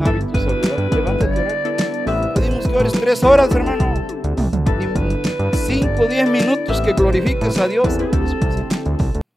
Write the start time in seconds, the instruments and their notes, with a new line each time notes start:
Already playing: analog synth pad D3 G3 E4
0.04 analog synth bass G1, analog synth pad B3, analog polysynth B3 D4 E4 A4, alto saxophone A4, kick, closed hi-hat
0.21 closed hi-hat
0.34 analog synth bass G1, alto saxophone B4, kick, closed hi-hat
0.49 closed hi-hat
0.63 analog synth bass G2, snare, closed hi-hat
0.78 analog synth bass G2, closed hi-hat
0.92 analog polysynth B3 D4 E4 B4, kick, closed hi-hat
1.07 analog synth bass G1, closed hi-hat
1.20 analog synth bass G1, alto saxophone D5, kick, closed hi-hat
1.36 closed hi-hat
1.49 closed hi-hat
1.65 analog polysynth B3 D4 E4 A4, closed hi-hat
1.78 snare, closed hi-hat
1.94 closed hi-hat
2.07 analog synth bass A1, analog synth pad C3 A3, analog polysynth C4 E4 G4 B4, alto saxophone E5, open hi-hat
2.23 closed hi-hat
2.36 analog synth bass A1, alto saxophone C5, kick, closed hi-hat
2.51 closed hi-hat
2.65 alto saxophone B4, kick, closed hi-hat
2.80 analog synth bass A2, closed hi-hat
2.93 alto saxophone B4, snare, closed hi-hat
3.09 closed hi-hat
3.22 analog synth bass E2, analog polysynth C4 E4 G4 B4, alto saxophone A4, kick, open hi-hat
3.38 analog polysynth C4 E4 G4 B4, alto saxophone A4, closed hi-hat
3.51 analog synth bass D2, analog synth pad D3 C4, analog polysynth C4 E4 G4 A4, kick, closed hi-hat
3.66 closed hi-hat
3.80 analog synth bass C2, kick, closed hi-hat
3.96 closed hi-hat
4.09 closed hi-hat, high tom
4.24 analog synth bass D2, closed hi-hat
4.37 analog synth bass C2, mid tom, open hi-hat
4.53 analog synth bass D2, closed hi-hat, floor tom
4.66 analog synth bass G1, analog synth pad B3, analog polysynth D4 E4 A4 B4, alto saxophone A4, kick, closed hi-hat
4.82 closed hi-hat
4.95 analog synth bass G1, alto saxophone B4, kick, closed hi-hat
5.10 closed hi-hat
5.24 analog synth bass G2, snare, closed hi-hat
5.39 analog synth bass G2, closed hi-hat
5.53 analog polysynth D4 E4 A4 B4, kick, closed hi-hat
5.68 analog synth bass G1, closed hi-hat
5.82 analog synth bass G1, alto saxophone D5, kick, closed hi-hat
5.97 closed hi-hat
6.10 closed hi-hat
6.26 analog polysynth D4 E4 A4 D5, closed hi-hat
6.39 snare, closed hi-hat
6.55 closed hi-hat
6.68 analog synth bass A1, analog synth pad C3 A3, analog polysynth C4 E4 G4 B4, alto saxophone E5, open hi-hat
6.84 closed hi-hat
6.97 analog synth bass A1, alto saxophone C5, kick, closed hi-hat
7.13 closed hi-hat
7.26 alto saxophone B4, kick, closed hi-hat
7.41 analog synth bass A2, closed hi-hat
7.55 alto saxophone B4, snare, closed hi-hat
7.70 closed hi-hat
7.84 analog synth bass E2, analog polysynth C4 E4 G4 B4, alto saxophone A4, kick, closed hi-hat
7.99 analog polysynth C4 E4 G4 B4, alto saxophone A4, closed hi-hat
8.13 analog synth bass D2, analog synth pad D3 C4, analog polysynth C4 E4 G4 A4, kick, closed hi-hat
8.28 closed hi-hat
8.41 analog synth bass C2, kick, closed hi-hat
8.57 closed hi-hat
8.70 snare, closed hi-hat
8.86 analog synth bass D2, closed hi-hat
8.99 analog synth bass C2, kick, open hi-hat
9.15 analog synth bass D2, closed hi-hat